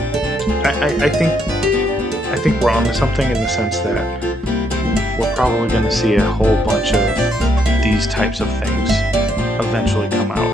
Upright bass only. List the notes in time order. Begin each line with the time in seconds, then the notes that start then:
Already playing: A#1
0.22 C2
0.47 C#2
0.97 G#1
1.47 G1
1.97 D2
2.47 C2
2.96 G1
3.44 F2
3.92 C2
4.43 C2
4.93 G1
5.43 D2
5.68 C2
5.92 A#1
6.17 A1
6.41 G1
6.66 G1
6.90 A1
7.16 A#1
7.40 C2
7.90 G1
8.39 C2
8.88 G1
9.37 A#1
9.86 G2
10.35 A#1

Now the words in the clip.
I, I, think I think we're on to something in the sense that we're probably going to see a whole bunch of these types of things eventually come out.